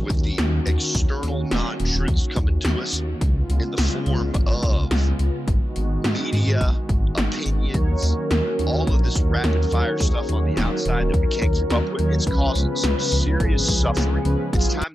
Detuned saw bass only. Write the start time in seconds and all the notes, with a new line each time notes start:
0.10 D#2
0.38 D#2
0.67 D#2
0.95 D#2
1.23 D#2
1.52 D#1
1.80 D#1
1.94 D#1
2.08 D#2
2.36 D#2
2.65 D#2
2.93 D#2
3.21 C#2
3.50 C#2
3.78 C#2
4.06 C#2
4.20 C#2
4.34 G#1
4.63 C#2
4.91 C#2
5.19 C#2
5.48 G#1
5.76 G#1
6.04 G#2
6.33 G#2
6.47 G#2
6.61 G#1
6.89 G#1
7.18 G#1
7.46 G#1
7.74 D#2
8.03 D#2
8.31 D#2
8.59 D#2
8.73 D#2
8.87 A#1
9.15 D#2
9.44 D#2
9.72 D#2
10.00 D#2
10.29 D#2
10.57 D#1
10.86 D#1
11.00 D#1
11.14 D#2
11.42 D#2
11.70 D#2
11.99 D#2
12.27 C#2
12.55 C#2
12.84 C#2
13.12 C#2
13.26 C#2
13.40 G#1
13.68 C#2
13.97 C#2
14.25 C#2
14.53 G#1